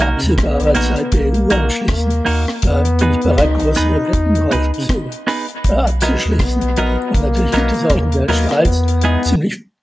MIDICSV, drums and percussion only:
0, 0, Header, 1, 2, 480
1, 0, Start_track
1, 0, Key_signature, 5, "major"
1, 0, Tempo, 751880
1, 1684, Time_signature, 4, 2, 24, 8
1, 5974, End_track
2, 0, Start_track
2, 0, Title_t, "Drums"
2, 241, Note_on_c, 9, 36, 109
2, 243, Note_on_c, 9, 42, 84
2, 245, Note_on_c, 9, 37, 120
2, 305, Note_off_c, 9, 36, 0
2, 306, Note_off_c, 9, 42, 0
2, 309, Note_off_c, 9, 37, 0
2, 382, Note_on_c, 9, 42, 50
2, 446, Note_off_c, 9, 42, 0
2, 477, Note_on_c, 9, 42, 66
2, 541, Note_off_c, 9, 42, 0
2, 612, Note_on_c, 9, 42, 34
2, 676, Note_off_c, 9, 42, 0
2, 714, Note_on_c, 9, 42, 91
2, 718, Note_on_c, 9, 36, 112
2, 778, Note_off_c, 9, 42, 0
2, 782, Note_off_c, 9, 36, 0
2, 857, Note_on_c, 9, 42, 47
2, 921, Note_off_c, 9, 42, 0
2, 959, Note_on_c, 9, 42, 77
2, 1023, Note_off_c, 9, 42, 0
2, 1099, Note_on_c, 9, 42, 33
2, 1163, Note_off_c, 9, 42, 0
2, 1200, Note_on_c, 9, 42, 90
2, 1202, Note_on_c, 9, 36, 110
2, 1204, Note_on_c, 9, 37, 114
2, 1264, Note_off_c, 9, 42, 0
2, 1265, Note_off_c, 9, 36, 0
2, 1268, Note_off_c, 9, 37, 0
2, 1343, Note_on_c, 9, 42, 51
2, 1407, Note_off_c, 9, 42, 0
2, 1443, Note_on_c, 9, 46, 68
2, 1507, Note_off_c, 9, 46, 0
2, 1585, Note_on_c, 9, 37, 69
2, 1649, Note_off_c, 9, 37, 0
2, 1674, Note_on_c, 9, 42, 94
2, 1680, Note_on_c, 9, 36, 95
2, 1738, Note_off_c, 9, 42, 0
2, 1744, Note_off_c, 9, 36, 0
2, 1819, Note_on_c, 9, 42, 55
2, 1883, Note_off_c, 9, 42, 0
2, 1908, Note_on_c, 9, 42, 76
2, 1972, Note_off_c, 9, 42, 0
2, 2053, Note_on_c, 9, 42, 35
2, 2116, Note_off_c, 9, 42, 0
2, 2158, Note_on_c, 9, 42, 88
2, 2159, Note_on_c, 9, 36, 108
2, 2160, Note_on_c, 9, 37, 111
2, 2221, Note_off_c, 9, 42, 0
2, 2223, Note_off_c, 9, 36, 0
2, 2224, Note_off_c, 9, 37, 0
2, 2295, Note_on_c, 9, 42, 50
2, 2359, Note_off_c, 9, 42, 0
2, 2393, Note_on_c, 9, 42, 69
2, 2457, Note_off_c, 9, 42, 0
2, 2639, Note_on_c, 9, 36, 113
2, 2639, Note_on_c, 9, 42, 88
2, 2703, Note_off_c, 9, 36, 0
2, 2703, Note_off_c, 9, 42, 0
2, 2778, Note_on_c, 9, 42, 52
2, 2842, Note_off_c, 9, 42, 0
2, 2882, Note_on_c, 9, 42, 74
2, 2946, Note_off_c, 9, 42, 0
2, 3025, Note_on_c, 9, 42, 32
2, 3089, Note_off_c, 9, 42, 0
2, 3123, Note_on_c, 9, 36, 116
2, 3123, Note_on_c, 9, 42, 83
2, 3126, Note_on_c, 9, 37, 105
2, 3187, Note_off_c, 9, 36, 0
2, 3187, Note_off_c, 9, 42, 0
2, 3190, Note_off_c, 9, 37, 0
2, 3268, Note_on_c, 9, 42, 51
2, 3332, Note_off_c, 9, 42, 0
2, 3370, Note_on_c, 9, 46, 67
2, 3371, Note_on_c, 9, 37, 66
2, 3434, Note_off_c, 9, 46, 0
2, 3435, Note_off_c, 9, 37, 0
2, 3501, Note_on_c, 9, 42, 34
2, 3565, Note_off_c, 9, 42, 0
2, 3603, Note_on_c, 9, 42, 91
2, 3604, Note_on_c, 9, 36, 96
2, 3667, Note_off_c, 9, 42, 0
2, 3668, Note_off_c, 9, 36, 0
2, 3748, Note_on_c, 9, 42, 53
2, 3812, Note_off_c, 9, 42, 0
2, 3836, Note_on_c, 9, 42, 75
2, 3900, Note_off_c, 9, 42, 0
2, 3977, Note_on_c, 9, 42, 34
2, 4041, Note_off_c, 9, 42, 0
2, 4081, Note_on_c, 9, 36, 115
2, 4082, Note_on_c, 9, 42, 89
2, 4084, Note_on_c, 9, 37, 109
2, 4145, Note_off_c, 9, 36, 0
2, 4146, Note_off_c, 9, 42, 0
2, 4148, Note_off_c, 9, 37, 0
2, 4222, Note_on_c, 9, 42, 50
2, 4286, Note_off_c, 9, 42, 0
2, 4318, Note_on_c, 9, 42, 66
2, 4382, Note_off_c, 9, 42, 0
2, 4561, Note_on_c, 9, 36, 109
2, 4562, Note_on_c, 9, 42, 93
2, 4625, Note_off_c, 9, 36, 0
2, 4626, Note_off_c, 9, 42, 0
2, 4702, Note_on_c, 9, 42, 51
2, 4766, Note_off_c, 9, 42, 0
2, 4802, Note_on_c, 9, 42, 73
2, 4866, Note_off_c, 9, 42, 0
2, 4942, Note_on_c, 9, 42, 33
2, 5006, Note_off_c, 9, 42, 0
2, 5041, Note_on_c, 9, 42, 85
2, 5044, Note_on_c, 9, 36, 114
2, 5045, Note_on_c, 9, 37, 109
2, 5105, Note_off_c, 9, 42, 0
2, 5108, Note_off_c, 9, 36, 0
2, 5109, Note_off_c, 9, 37, 0
2, 5184, Note_on_c, 9, 42, 54
2, 5248, Note_off_c, 9, 42, 0
2, 5288, Note_on_c, 9, 46, 73
2, 5352, Note_off_c, 9, 46, 0
2, 5418, Note_on_c, 9, 42, 33
2, 5433, Note_on_c, 9, 37, 67
2, 5482, Note_off_c, 9, 42, 0
2, 5497, Note_off_c, 9, 37, 0
2, 5522, Note_on_c, 9, 42, 90
2, 5524, Note_on_c, 9, 36, 99
2, 5586, Note_off_c, 9, 42, 0
2, 5588, Note_off_c, 9, 36, 0
2, 5669, Note_on_c, 9, 42, 58
2, 5733, Note_off_c, 9, 42, 0
2, 5755, Note_on_c, 9, 42, 77
2, 5819, Note_off_c, 9, 42, 0
2, 5974, End_track
0, 0, End_of_file